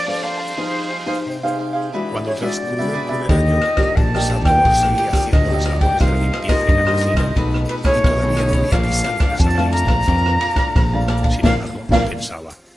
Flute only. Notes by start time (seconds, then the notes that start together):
Already playing: D5
0.23 C5
2.26 C#5
2.41 D5
3.29 D#5
3.96 A5
4.45 G5
5.32 D#5
5.80 G5
6.00 F5
6.48 D#5
7.69 B4
7.84 C#5
8.72 F5
9.39 A5
9.72 A#5
11.43 F5
11.92 F5